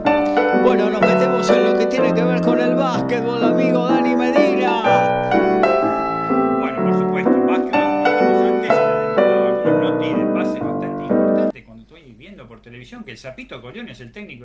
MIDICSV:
0, 0, Header, 1, 2, 480
1, 0, Start_track
1, 0, Tempo, 480384
1, 41, Time_signature, 4, 2, 24, 8
1, 11496, End_track
2, 0, Start_track
2, 0, Title_t, "Grand piano"
2, 0, Program_c, 0, 0
2, 47, Note_on_c, 0, 43, 67
2, 64, Note_on_c, 0, 81, 92
2, 65, Note_on_c, 0, 78, 69
2, 68, Note_on_c, 0, 74, 73
2, 132, Note_off_c, 0, 81, 0
2, 351, Note_off_c, 0, 78, 0
2, 366, Note_on_c, 0, 78, 94
2, 371, Note_on_c, 0, 69, 67
2, 376, Note_on_c, 0, 71, 69
2, 460, Note_off_c, 0, 43, 0
2, 524, Note_on_c, 0, 55, 55
2, 524, Note_on_c, 0, 57, 49
2, 528, Note_on_c, 0, 59, 51
2, 533, Note_on_c, 0, 66, 53
2, 854, Note_off_c, 0, 55, 0
2, 854, Note_off_c, 0, 57, 0
2, 856, Note_off_c, 0, 59, 0
2, 859, Note_off_c, 0, 66, 0
2, 975, Note_off_c, 0, 74, 0
2, 1006, Note_on_c, 0, 38, 65
2, 1006, Note_on_c, 0, 54, 65
2, 1015, Note_off_c, 0, 71, 0
2, 1023, Note_off_c, 0, 69, 0
2, 1024, Note_on_c, 0, 76, 102
2, 1025, Note_off_c, 0, 78, 0
2, 1030, Note_on_c, 0, 71, 73
2, 1038, Note_on_c, 0, 69, 73
2, 1420, Note_off_c, 0, 38, 0
2, 1420, Note_off_c, 0, 54, 0
2, 1460, Note_off_c, 0, 76, 0
2, 1485, Note_on_c, 0, 55, 53
2, 1486, Note_off_c, 0, 71, 0
2, 1486, Note_on_c, 0, 74, 92
2, 1487, Note_on_c, 0, 57, 52
2, 1491, Note_on_c, 0, 59, 50
2, 1495, Note_on_c, 0, 66, 65
2, 1501, Note_on_c, 0, 71, 68
2, 1815, Note_off_c, 0, 55, 0
2, 1816, Note_off_c, 0, 57, 0
2, 1818, Note_off_c, 0, 59, 0
2, 1820, Note_off_c, 0, 66, 0
2, 1938, Note_off_c, 0, 71, 0
2, 1940, Note_off_c, 0, 69, 0
2, 1972, Note_on_c, 0, 72, 75
2, 1975, Note_on_c, 0, 41, 65
2, 1978, Note_off_c, 0, 74, 0
2, 1985, Note_on_c, 0, 63, 50
2, 1986, Note_on_c, 0, 69, 53
2, 2384, Note_off_c, 0, 41, 0
2, 2437, Note_off_c, 0, 63, 0
2, 2443, Note_on_c, 0, 53, 48
2, 2446, Note_on_c, 0, 57, 45
2, 2448, Note_on_c, 0, 59, 47
2, 2452, Note_on_c, 0, 63, 60
2, 2774, Note_off_c, 0, 53, 0
2, 2775, Note_off_c, 0, 57, 0
2, 2777, Note_off_c, 0, 59, 0
2, 2778, Note_off_c, 0, 63, 0
2, 2887, Note_off_c, 0, 72, 0
2, 2894, Note_off_c, 0, 69, 0
2, 2934, Note_on_c, 0, 36, 64
2, 3344, Note_off_c, 0, 36, 0
2, 3404, Note_on_c, 0, 53, 52
2, 3410, Note_on_c, 0, 57, 48
2, 3410, Note_on_c, 0, 59, 52
2, 3410, Note_on_c, 0, 63, 61
2, 3734, Note_off_c, 0, 53, 0
2, 3737, Note_off_c, 0, 57, 0
2, 3737, Note_off_c, 0, 59, 0
2, 3737, Note_off_c, 0, 63, 0
2, 3884, Note_on_c, 0, 40, 64
2, 3891, Note_on_c, 0, 52, 61
2, 4298, Note_off_c, 0, 40, 0
2, 4302, Note_off_c, 0, 52, 0
2, 4354, Note_on_c, 0, 74, 81
2, 4361, Note_on_c, 0, 57, 48
2, 4364, Note_on_c, 0, 55, 50
2, 4367, Note_on_c, 0, 64, 50
2, 4369, Note_on_c, 0, 62, 48
2, 4374, Note_on_c, 0, 66, 53
2, 4425, Note_off_c, 0, 74, 0
2, 4670, Note_on_c, 0, 81, 92
2, 4692, Note_off_c, 0, 57, 0
2, 4694, Note_off_c, 0, 55, 0
2, 4695, Note_off_c, 0, 64, 0
2, 4697, Note_off_c, 0, 62, 0
2, 4699, Note_off_c, 0, 66, 0
2, 4840, Note_on_c, 0, 79, 97
2, 4843, Note_off_c, 0, 81, 0
2, 4845, Note_on_c, 0, 35, 60
2, 4858, Note_on_c, 0, 74, 72
2, 4861, Note_on_c, 0, 71, 72
2, 5258, Note_off_c, 0, 35, 0
2, 5310, Note_on_c, 0, 78, 99
2, 5325, Note_on_c, 0, 55, 52
2, 5328, Note_on_c, 0, 62, 51
2, 5330, Note_on_c, 0, 57, 53
2, 5334, Note_off_c, 0, 79, 0
2, 5334, Note_on_c, 0, 64, 49
2, 5334, Note_on_c, 0, 66, 62
2, 5607, Note_off_c, 0, 78, 0
2, 5629, Note_on_c, 0, 76, 108
2, 5647, Note_on_c, 0, 67, 61
2, 5650, Note_on_c, 0, 72, 66
2, 5654, Note_off_c, 0, 55, 0
2, 5655, Note_off_c, 0, 62, 0
2, 5657, Note_off_c, 0, 57, 0
2, 5658, Note_off_c, 0, 64, 0
2, 5659, Note_off_c, 0, 66, 0
2, 5768, Note_off_c, 0, 74, 0
2, 5770, Note_off_c, 0, 71, 0
2, 5815, Note_on_c, 0, 33, 71
2, 6223, Note_off_c, 0, 33, 0
2, 6282, Note_off_c, 0, 67, 0
2, 6287, Note_on_c, 0, 57, 50
2, 6289, Note_on_c, 0, 59, 47
2, 6291, Note_on_c, 0, 60, 47
2, 6297, Note_on_c, 0, 67, 61
2, 6615, Note_off_c, 0, 57, 0
2, 6616, Note_off_c, 0, 59, 0
2, 6617, Note_off_c, 0, 60, 0
2, 6620, Note_off_c, 0, 67, 0
2, 6768, Note_on_c, 0, 38, 63
2, 6770, Note_on_c, 0, 54, 62
2, 7031, Note_off_c, 0, 76, 0
2, 7041, Note_off_c, 0, 72, 0
2, 7179, Note_off_c, 0, 38, 0
2, 7180, Note_off_c, 0, 54, 0
2, 7248, Note_on_c, 0, 59, 56
2, 7248, Note_on_c, 0, 60, 52
2, 7250, Note_on_c, 0, 62, 51
2, 7253, Note_on_c, 0, 64, 48
2, 7255, Note_on_c, 0, 66, 65
2, 7575, Note_off_c, 0, 59, 0
2, 7575, Note_off_c, 0, 60, 0
2, 7576, Note_off_c, 0, 62, 0
2, 7577, Note_off_c, 0, 64, 0
2, 7578, Note_off_c, 0, 66, 0
2, 7726, Note_on_c, 0, 81, 102
2, 7729, Note_on_c, 0, 43, 69
2, 7735, Note_on_c, 0, 74, 72
2, 7736, Note_on_c, 0, 78, 74
2, 8032, Note_off_c, 0, 78, 0
2, 8046, Note_off_c, 0, 81, 0
2, 8047, Note_on_c, 0, 78, 114
2, 8058, Note_on_c, 0, 69, 65
2, 8060, Note_on_c, 0, 71, 70
2, 8139, Note_off_c, 0, 43, 0
2, 8193, Note_on_c, 0, 55, 54
2, 8194, Note_on_c, 0, 57, 50
2, 8199, Note_on_c, 0, 59, 48
2, 8204, Note_on_c, 0, 66, 63
2, 8527, Note_off_c, 0, 55, 0
2, 8527, Note_off_c, 0, 57, 0
2, 8530, Note_off_c, 0, 59, 0
2, 8533, Note_off_c, 0, 66, 0
2, 8647, Note_off_c, 0, 74, 0
2, 8674, Note_on_c, 0, 38, 63
2, 8694, Note_on_c, 0, 76, 104
2, 8697, Note_off_c, 0, 69, 0
2, 8701, Note_off_c, 0, 71, 0
2, 8704, Note_off_c, 0, 78, 0
2, 8712, Note_on_c, 0, 69, 73
2, 8716, Note_on_c, 0, 71, 78
2, 9092, Note_off_c, 0, 38, 0
2, 9133, Note_off_c, 0, 76, 0
2, 9156, Note_on_c, 0, 55, 55
2, 9160, Note_on_c, 0, 59, 51
2, 9163, Note_on_c, 0, 57, 50
2, 9165, Note_on_c, 0, 66, 64
2, 9171, Note_on_c, 0, 74, 94
2, 9180, Note_off_c, 0, 71, 0
2, 9195, Note_on_c, 0, 71, 63
2, 9489, Note_off_c, 0, 55, 0
2, 9491, Note_off_c, 0, 59, 0
2, 9493, Note_off_c, 0, 57, 0
2, 9493, Note_off_c, 0, 66, 0
2, 9615, Note_off_c, 0, 69, 0
2, 9625, Note_off_c, 0, 71, 0
2, 9637, Note_on_c, 0, 51, 68
2, 9640, Note_on_c, 0, 35, 62
2, 9652, Note_on_c, 0, 71, 70
2, 9659, Note_off_c, 0, 74, 0
2, 9667, Note_on_c, 0, 63, 52
2, 9669, Note_on_c, 0, 62, 51
2, 10054, Note_off_c, 0, 51, 0
2, 10056, Note_off_c, 0, 35, 0
2, 10113, Note_off_c, 0, 63, 0
2, 10118, Note_on_c, 0, 55, 51
2, 10118, Note_on_c, 0, 57, 47
2, 10123, Note_on_c, 0, 59, 50
2, 10128, Note_on_c, 0, 63, 59
2, 10450, Note_off_c, 0, 55, 0
2, 10451, Note_off_c, 0, 57, 0
2, 10453, Note_off_c, 0, 59, 0
2, 10456, Note_off_c, 0, 63, 0
2, 10566, Note_off_c, 0, 71, 0
2, 10575, Note_off_c, 0, 62, 0
2, 10596, Note_on_c, 0, 31, 64
2, 11014, Note_off_c, 0, 31, 0
2, 11085, Note_on_c, 0, 55, 57
2, 11087, Note_on_c, 0, 57, 51
2, 11093, Note_on_c, 0, 59, 50
2, 11095, Note_on_c, 0, 63, 65
2, 11415, Note_off_c, 0, 55, 0
2, 11416, Note_off_c, 0, 57, 0
2, 11419, Note_off_c, 0, 59, 0
2, 11420, Note_off_c, 0, 63, 0
2, 11496, End_track
0, 0, End_of_file